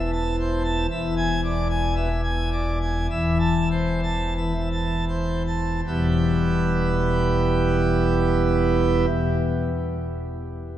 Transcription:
Already playing: E1 E2 E5
0.13 A5
0.40 C5
0.64 A5
0.91 E1 E2 E5
1.17 G#5
1.44 D5
1.70 G#5
1.96 B2 E5
2.24 G#5
2.52 D5
2.81 G#5
3.10 E1 E2 E5
3.40 A5
3.71 C5
4.03 A5
4.38 E3 E5
4.72 A5
5.08 C5
5.47 A5
5.87 E1 E2 B2 G3 B3 E4 G4

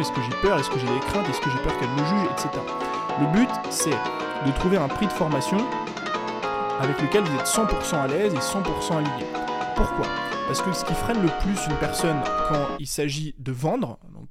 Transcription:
Already playing: B1 B3 D4 A4 C#5
0.01 D4 A4 B4 D5, ride
0.15 D4 A4 B4 D5, kick, cross-stick, ride
0.30 F#2 F#3 D4 A4 C#5 D5, kick, ride
0.45 A4 B4 D5, cross-stick
0.57 D4 A4 B4 C#5 D5, ride
0.70 B1 G4 A4 B4 D5, kick, cross-stick, ride
0.86 E2 E3 D4 G#4 B4 C#5 E5, kick, ride
1.00 D4 G#4 A#4 C#5
1.13 D4 G#4 B4 E5, cross-stick, ride
1.25 D4 F#4 G#4 B4 E5, kick, ride
1.33 A#4
1.42 E2 B4, kick, cross-stick, ride
1.56 A#1 D4 G#4 C#5
1.69 D4 F#4 G#4 B4 E5, cross-stick, ride
1.82 G#4 B4 E5, kick, ride
1.97 A1 A3 C#4 F#4 A4 B4 C#5 E5, kick, cross-stick, ride
2.24 F#4 A4 C#5 E5, ride
2.38 F#4 A4 C#5 E5, kick, cross-stick, ride
2.53 E2 E3 C#4 F#4 B4, kick, ride
2.67 A4 C#5 E5, cross-stick
2.80 C#4 F#4 A4 B4 C#5 E5, ride
2.92 A1 A4 C#5 E5, kick, cross-stick, ride
3.09 A1 A3 C#4 F#4 A4 B4 C#5 E5, kick, ride
3.23 C#4 F#4 B4
3.36 F#4 A4 C#5 E5, cross-stick, ride
3.49 F#4 A4 C#5 E5, kick, ride
3.64 A1 E3 C#4 F#4 B4, kick, cross-stick, ride
3.79 A1 C#4 F#4 B4 C#5
3.91 F#4 A4 B4 C#5 E5, cross-stick, ride
4.04 A#3 D#4 F#4 A4 A#4 C#5 E5, kick, ride
4.20 C2 C3 D#4 A#4 C5 F#5, kick, cross-stick, ride
4.35 A#3 D#4 F#4
4.47 D#4 A#4 C5 F#5, ride
4.60 D#4 A#4 C5 F#5, kick, cross-stick, ride
4.75 F#2 C3 A#3 D#4 F#4, kick, ride
4.89 A#3 D#4 F#4 A#4 C5 F#5, cross-stick
5.02 A#3 D#4 F#4 A#4 C5 F#5, ride
5.15 F#2 A#4 C5 F#5, kick, cross-stick, ride
5.30 B1 B2 A3 D#4 F4 A4 B4 D#5, kick, ride
5.46 A3 D#4 F4
5.58 D#2 D#4 A4 B4 D#5, cross-stick, ride
5.71 D#4 A4 B4 D#5, kick, ride
5.87 C#2 F#3, kick, cross-stick, ride
5.97 F5
6.01 A3 D#4 F4
6.06 D#5
6.14 B1 A3 D#4 F4 A4 B4 C#5 D#5, cross-stick, ride
6.27 A4 B4 D#5, kick, ride
6.42 A#1 A#3 C#4 G#4 C5 C#5 F5 A#5, kick, cross-stick, ride
6.69 G#4 C#5 F5 A#5, ride
6.82 F#4 G#4 C#5 F5 A#5, kick, cross-stick, ride
6.98 F2 F3 C#4 F4 G#4 C5, kick, ride
7.12 G#4 C#5 F5 A#5, cross-stick
7.24 C#4 G#4 C5 C#5 F5 A#5, ride
7.37 A#1 C#5 F5 A#5, kick, cross-stick, ride
7.53 A#1 A#3 C#4 G#4 C5 C#5 D#5 F5 A#5, kick, ride
7.68 C#4 G#4 C5
7.80 G#4 C#5 F5 A#5, cross-stick, ride
7.93 G#4 C#5 F5 A#5, kick, ride
8.09 A#1 F3, kick, cross-stick, ride
8.24 D#2 C#4 G#4 C5
8.36 G#4 C#5 F5 A#5, cross-stick, ride
8.49 C#5 F5 A#5, kick, ride
8.64 G#1 G#3 D#4 F#4 G#4 B4 F#5, kick, cross-stick, ride
8.92 D#4 G#4 B4 F#5, ride
9.04 D#4 G#4 B4 F#5, kick, cross-stick, ride
9.20 D#2 D#3 D#4 F#4 B4, kick, ride
9.34 G#4 B4 F#5, cross-stick
9.47 D#4 F#4 G#4 B4 F#5, ride
9.60 C2 G#4 B4 F#5, kick, cross-stick, ride
9.75 C#2 C#3 B3 D4 F4 B4 C#5 F5, kick, ride
9.90 B3 D4 F4
10.03 F4 B4 C#5 D5 F5, cross-stick, ride
10.16 F4 B4 C#5 F5, kick, ride
10.31 C#2 G#3 C#5, kick, cross-stick, ride
10.45 F2 B3 D4 F4
10.58 F4 B4 C#5 F5, cross-stick, ride
10.72 B4 C#5 F5, kick, ride
10.87 F#2 F#3 A#3 D#4 F#4 G#4 A#4 D#5 F#5, kick, cross-stick, ride
11.14 F#4 A#4 D#5 F#5, ride
11.27 F#4 A#4 D#5 F#5, kick, cross-stick, ride
11.43 C#2 C#3 A#3 D#4 G#4, kick, ride
11.57 A#4 D#5 F#5, cross-stick
11.70 A#3 D#4 F#4 G#4 A#4 D#5 F#5, ride
11.82 F#2 A#4 D#5 F#5, kick, cross-stick, ride
11.98 F#2 F#3 A#3 D#4 F#4 G#4 A#4 D#5 F#5, kick, ride
12.12 A#3 D#4 G#4
12.25 F#4 A#4 D#5 F#5, cross-stick, ride
12.38 F#4 A#4 D#5 F#5, kick, ride
12.53 F#2 C#3 C#5, kick, cross-stick, ride
12.68 F2 A#3 D#4 G#4

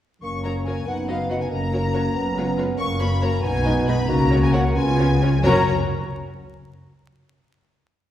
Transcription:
0.22 F#1 F#2 A#3 C#4 C#6
0.44 F#3 F#4 A#4 C#5 A#5
0.65 F#3 F#4 A#4 C#5 G#5
0.87 F#1 F#2 B3 D#4 F#5
1.08 F#3 F#4 B4 D#5 F5
1.29 F#3 F#4 B4 D#5 F#5
1.40 G#5
1.50 F#1 F#2 A#3 C#4 A#5
1.72 F#3 F#4 A#4 C#5
1.94 F#3 F#4 A#4 C#5
2.15 F#1 F#2 B3
2.36 G#3 F4 B4 C#5
2.57 G#3 F4 B4 C#5
2.78 F#1 F#2 A#3 C#6
2.99 A#3 F#4 A#4 C#5 B5
3.21 A#3 F#4 A#4 C#5 A#5
3.43 B1 B2 B3 D#4 G#5
3.65 G#3 D#4 B4 D#5
3.86 G#3 D#4 B4 D#5 B5
4.08 C#2 C#3 A#3 F#4 A#5
4.31 C#4 F#4 A#4 C#5
4.42 G#5
4.52 C#4 F#4 A#4 C#5 F#5
4.75 C#2 C#3 B3 F4 G#5
4.98 C#4 F4 B4 C#5
5.21 C#4 F4 B4 C#5
5.43 F#1 F#2 C#4 F#4 A#4 C#5 A#5

